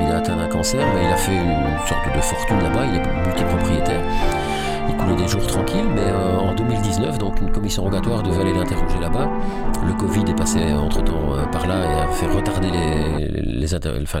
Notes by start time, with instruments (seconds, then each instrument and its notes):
Already playing: grand piano A2 A3 C4 C5, cello A3, viola A4, violin F5
0.28 violin A5
0.36 viola C5
0.79 grand piano G2 A#3 D4 A#4, cello A#3, violin A#5
1.02 violin A5
1.22 cello C4, viola A#4, violin G5
1.46 violin F5
1.64 cello A#3, viola D5, violin G5
1.77 violin A5
1.86 violin A#5
2.08 viola C5, violin G5
2.18 violin A5
2.29 violin A#5
2.49 grand piano C2 C4 E4 A#4, cello A#3, viola A#4, violin G5
2.95 viola C5
3.15 violin E5
3.35 grand piano F2 C4 F4 A4, cello A3, violin F5
3.48 violin G5
3.58 violin A5
3.79 cello A3, viola A4, violin F5
3.90 violin G5
4.01 violin A5
4.21 grand piano D2 D4 F4 A4, cello A3, viola G4, violin G5
4.65 cello A3, violin F5
4.99 violin E5
5.07 grand piano A#1 D4 F4 A#4, cello A#3, viola F4, violin D5
5.43 violin C5
5.52 grand piano C2 C4 E4 A#4, cello A#3, viola A#4, violin D5
5.90 violin E5
5.97 grand piano F2 C4 F4 A4, cello A3, viola A4, violin F5
7.85 grand piano E2, cello G3, viola G4, violin B4
8.19 cello B3
8.29 grand piano G3 G4 B4, cello E4
8.64 cello C4
8.75 grand piano B2, cello B3
9.08 cello B3
9.18 grand piano G3 G4 B4, cello A3
9.41 cello G3
9.53 cello B3
9.63 grand piano C2, cello A3
10.09 grand piano G3 E4 B4
10.52 grand piano G2
10.95 grand piano G3 E4 B4
11.38 grand piano D#2, cello B3, viola F#4, violin B4
11.72 cello D#4
11.82 grand piano F#3 F#4 B4, cello F#4
12.18 cello E4
12.27 grand piano D#3, cello D#4
12.60 cello D#4
12.70 grand piano F#3 F#4 B4, cello B3
12.92 cello A3
13.04 cello C4
13.13 grand piano E2, cello B3, viola G4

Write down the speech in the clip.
Il a atteint un cancer, mais il a fait une, une sorte de fortune là-bas. Il est multipropriétaire. Il coulait des jours tranquilles, mais euh, en 2019, donc une commission rogatoire devait aller l'interroger là-bas. Le Covid est passé entre-temps euh, par là et a fait retarder les, les enfin,